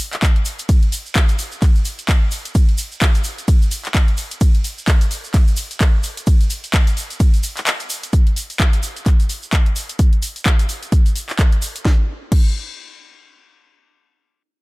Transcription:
0.12 clap, closed hi-hat, shaker
0.22 kick, clap, closed hi-hat, shaker
0.36 closed hi-hat
0.45 open hi-hat, shaker
0.59 closed hi-hat, shaker
0.69 kick, closed hi-hat, ride, shaker
0.83 closed hi-hat
0.92 open hi-hat, shaker
1.06 shaker
1.15 kick, clap, closed hi-hat, ride, shaker
1.29 closed hi-hat, shaker
1.39 open hi-hat, shaker
1.52 shaker
1.62 kick, clap, closed hi-hat, ride, shaker
1.75 shaker
1.85 open hi-hat, shaker
1.99 closed hi-hat, shaker
2.09 kick, clap, closed hi-hat, ride, shaker
2.31 open hi-hat, shaker
2.45 closed hi-hat, shaker
2.55 kick, closed hi-hat, ride, shaker
2.69 closed hi-hat
2.78 open hi-hat, shaker
2.92 shaker
3.02 kick, clap, closed hi-hat, ride, shaker
3.15 closed hi-hat, shaker
3.24 open hi-hat, shaker
3.38 closed hi-hat, shaker
3.48 kick, closed hi-hat, ride, shaker
3.62 shaker
3.71 open hi-hat, shaker
3.85 clap, closed hi-hat, shaker
3.95 kick, clap, closed hi-hat, ride, shaker
4.08 closed hi-hat
4.17 open hi-hat, shaker
4.31 closed hi-hat, shaker
4.41 kick, closed hi-hat, ride, shaker
4.55 closed hi-hat
4.64 open hi-hat, shaker
4.78 shaker
4.88 kick, clap, closed hi-hat, ride, shaker
5.01 closed hi-hat, shaker
5.11 open hi-hat, shaker
5.24 shaker
5.34 kick, clap, closed hi-hat, ride, shaker
5.48 shaker
5.56 open hi-hat, shaker
5.71 closed hi-hat, shaker
5.81 kick, clap, closed hi-hat, ride, shaker
6.03 open hi-hat, shaker
6.17 closed hi-hat, shaker
6.27 kick, closed hi-hat, ride, shaker
6.41 closed hi-hat, shaker
6.50 open hi-hat, shaker
6.64 closed hi-hat, shaker
6.73 kick, clap, closed hi-hat, ride, shaker
6.87 closed hi-hat, shaker
6.97 open hi-hat, shaker
7.10 closed hi-hat, shaker
7.20 kick, closed hi-hat, ride, shaker
7.34 closed hi-hat, shaker
7.43 open hi-hat, shaker
7.57 clap, closed hi-hat, shaker
7.66 clap, closed hi-hat, ride, shaker
7.80 closed hi-hat, shaker
7.90 open hi-hat, shaker
8.03 closed hi-hat, shaker
8.13 kick, closed hi-hat, shaker
8.27 closed hi-hat
8.36 open hi-hat, shaker
8.50 closed hi-hat, shaker
8.60 kick, clap, closed hi-hat, shaker
8.73 closed hi-hat, shaker
8.83 open hi-hat, shaker
8.96 closed hi-hat, shaker
9.06 kick, clap, closed hi-hat, shaker
9.20 closed hi-hat, shaker
9.29 open hi-hat, shaker
9.43 shaker
9.52 kick, clap, closed hi-hat, shaker
9.66 closed hi-hat
9.76 open hi-hat, shaker
9.89 closed hi-hat, shaker
9.99 kick, closed hi-hat, shaker
10.13 closed hi-hat
10.22 open hi-hat, shaker
10.36 closed hi-hat, shaker
10.46 kick, clap, closed hi-hat, shaker
10.59 closed hi-hat, shaker
10.69 open hi-hat, shaker
10.83 closed hi-hat, shaker
10.92 kick, closed hi-hat, shaker
11.06 closed hi-hat, shaker
11.16 open hi-hat, shaker
11.29 clap, shaker
11.39 kick, clap, closed hi-hat, shaker
11.52 closed hi-hat
11.62 open hi-hat, shaker
11.76 closed hi-hat, shaker
11.85 kick, snare
12.32 kick, crash

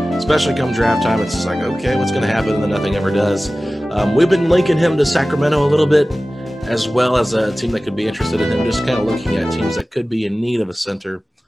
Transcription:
Already playing: F2 F3 A3 F4
0.09 A3 D4 E5, snare
0.27 F2 F5, concert bass drum, snare
0.45 A3 D4
0.63 A3 D4 G5, snare
0.79 F2 D4 A5, concert bass drum, snare
0.98 A3 D4
1.16 A3 D4 E5
1.33 F2 C4 F5, concert bass drum, snare
1.50 A3 D4 G5
1.68 A3 D4 A5
1.85 G2 D3 G3 B3 G5, concert bass drum, snare
2.03 G3 D4 G4
2.21 G3 D4 G4 F5, snare
2.39 D2 E4 E5, concert bass drum, snare
2.56 G3 D4 G4
2.74 G3 D4 G4 D5, snare
2.91 G2 D4 B4, concert bass drum, snare
3.09 G3 D4 G4
3.27 G3 D4 E4 G4
3.44 D2 D4, concert bass drum, snare
3.62 G3 B3 D4 G4
3.79 G3 D4 G4
3.97 C2 E3 G3 E4 C5, concert bass drum, snare, crash
4.16 G3 E4 G4
4.33 G3 E4 G4 B4, snare
4.50 G1 G4 C5, concert bass drum, snare
4.68 G3 E4 G4
4.86 G3 E4 G4 E5, snare
5.03 F2 F3 A3 F4 F5, concert bass drum, snare
5.21 A3 F4 C5
5.39 A3 F4
5.55 G2 G3 D4 B4, concert bass drum, snare
5.74 G3 D4 F4 B4
5.92 G3 D4 F4
6.08 C2 E3 G3 E4 C5, concert bass drum, snare
6.26 G3 C4 E4
6.45 G3 C4 E4, snare
6.62 G1, concert bass drum, snare
6.81 G3 C4 E4
6.98 G3 C4 E4, snare
7.15 C2, concert bass drum, snare
7.34 G3 C4 E4
7.52 G3 C4 E4
7.68 G1, concert bass drum, snare
7.86 G3 C4 E4
8.02 G3 C4 E4 G4
8.20 E2 A4, concert bass drum, snare, crash
8.37 G3 B3 E4 B4
8.55 E3 G3 B3 E4
8.72 B1 E5, concert bass drum, snare
8.90 G3 B3 E4 D5
9.07 E3 G3 B3 E4 C5, snare
9.25 E2 B4, concert bass drum, snare
9.43 G3 B3 E4 A4
9.59 E3 G3 B3 E4 B4, snare

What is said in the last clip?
especially come draft time. It's just like, okay, what's going to happen? And then nothing ever does. Um, we've been linking him to Sacramento a little bit, as well as a team that could be interested in him, just kind of looking at teams that could be in need of a center